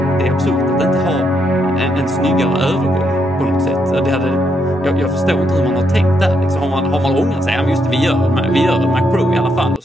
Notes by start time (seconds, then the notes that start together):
Already playing: F#2 C#3 F#3 B3 C#4
7.63 B2
8.49 F4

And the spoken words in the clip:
det är absurt att inte ha en, en snyggare övergång på något sätt. Det hade, jag, jag, förstår inte hur man har tänkt där. Liksom. Har, man, har man ångrat sig? Ja, just det, vi gör, en, vi gör en Mac Pro i alla fall och